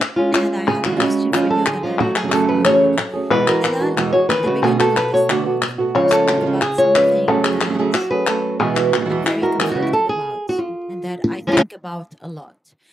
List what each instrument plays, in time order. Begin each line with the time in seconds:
0.01 muted nylon-string guitar stroke, clap
0.16 nylon-string guitar G#3 C#4 F4
0.33 nylon-string guitar G#3 C#4 F4, clap
0.67 nylon-string guitar C#3 G#4, muted nylon-string guitar stroke, clap
0.84 nylon-string guitar F3 G#3 C#4 F#4, clap
0.88 nylon-string guitar F3 G#3 C#4 F4
0.92 nylon-string guitar F3 G#3 C#4 F4
0.97 nylon-string guitar C#3 F4, clap
1.01 nylon-string guitar G#3 C#4
1.32 nylon-string guitar C#3 F3 G#3 C#4 F4, clap
1.50 nylon-string guitar A4
1.66 nylon-string guitar D3 G#4, muted nylon-string guitar stroke, clap
1.83 nylon-string guitar F3 G#3 C#4 F4
1.99 nylon-string guitar F#3 A3 F#4, muted nylon-string guitar stroke
2.16 nylon-string guitar G#4, clap
2.24 nylon-string guitar C#3 F#3 A3 C#4 G#4
2.28 nylon-string guitar C#3 F#3 A3 C#4 G#4, clap
2.33 nylon-string guitar F#2 C#3 F#3 A3 C#4 A4
2.49 nylon-string guitar B4
2.65 nylon-string guitar F#2 C#3 F#3 A3 C#4 G#4 C#5, clap
2.98 muted nylon-string guitar stroke, clap
3.14 nylon-string guitar F#3 A3 C#4 G#4
3.30 nylon-string guitar E2 B2 E3 G#3 B3 F#4 B4
3.47 nylon-string guitar E3 G#3 B3 F#4 A#4, clap
3.64 muted nylon-string guitar stroke, clap
3.80 nylon-string guitar E3 G#3 B3 F#4
3.97 nylon-string guitar E2 B2 E3 G#3 B3 F#4 G#4, clap
4.13 nylon-string guitar E3 G#3 B3 F#4 C#5
4.29 nylon-string guitar D#3 B4, muted nylon-string guitar stroke, clap
4.43 nylon-string guitar C#3 B3 F#4 G#4
4.48 nylon-string guitar E3 G#3
4.62 nylon-string guitar B2 D3 A3 B3 F#4 G#4
4.79 nylon-string guitar A3 B3 F#4 A4, clap
4.96 nylon-string guitar B4, muted nylon-string guitar stroke, clap
5.13 nylon-string guitar A3 B3 F#4 C#5
5.28 nylon-string guitar B2 D3 A3 B3 F#4 D5, clap
5.46 nylon-string guitar A3 B3 F#4
5.62 muted nylon-string guitar stroke, clap
5.78 nylon-string guitar A3 B3 F#4
5.95 nylon-string guitar C#3 F3 G#3 C#4 F4 C#5
6.11 nylon-string guitar A4, clap
6.28 nylon-string guitar F3 C#4 F4, clap
6.33 nylon-string guitar G#3 C#4 F4
6.37 nylon-string guitar F3 G#3 C#4 F4
6.41 nylon-string guitar F3 G#3 C#4 F4
6.46 nylon-string guitar C#3 F3 G#3 C#4 F4
6.61 nylon-string guitar G#4, muted nylon-string guitar stroke, clap
6.78 nylon-string guitar G#3 C#4 F4 C#5
6.95 nylon-string guitar F3 G#3 C#4 F4 B4, clap
7.28 nylon-string guitar F#2 C#3 F#3 A3 C#4 G#4 A4
7.45 nylon-string guitar G#4, clap
7.61 nylon-string guitar F#3 A3 C#4 G#4, clap
7.65 nylon-string guitar C#3 F#3 A3 C#4 G#4
7.69 nylon-string guitar C#3 F#3 A3 C#4 G#4
7.74 nylon-string guitar C#3 F#3 A3 C#4 G#4
7.78 nylon-string guitar F#2 C#3 F#3 A3 C#4 G#4
7.94 nylon-string guitar F#4, muted nylon-string guitar stroke, clap
8.11 nylon-string guitar F#3 A3 C#4 G#4 B4
8.27 nylon-string guitar F#3 A3 C#4 A4, clap
8.60 nylon-string guitar E2 B2 E3 G#3 B3 F#4 G#4
8.77 nylon-string guitar F#4, clap
8.92 nylon-string guitar B2 E3 G#3 B3 F#4, clap
8.97 nylon-string guitar B2 E3 G#3 B3 F#4
9.01 nylon-string guitar B2 B3 F#4
9.05 nylon-string guitar E2 E3 G#3 B3 F#4
9.10 nylon-string guitar B2 E3 G#3 B3 F#4
9.25 nylon-string guitar E4, muted nylon-string guitar stroke, clap
9.42 nylon-string guitar E3 G#3 B3 F#4 A#4
9.58 nylon-string guitar D#3 E3 G#3 B3 F#4 G#4, clap
9.71 nylon-string guitar C#3 B3 F#4
9.76 nylon-string guitar E3 G#3
9.82 nylon-string guitar E4
9.93 nylon-string guitar A4
10.09 nylon-string guitar G#4
10.49 nylon-string guitar F#4
10.59 nylon-string guitar F4
11.24 muted nylon-string guitar stroke
11.47 nylon-string guitar F3 G#3 C#4 F4
11.52 nylon-string guitar F3 G#3 C#4 F4
11.56 nylon-string guitar C#3 F3 G#3 C#4 F4, clap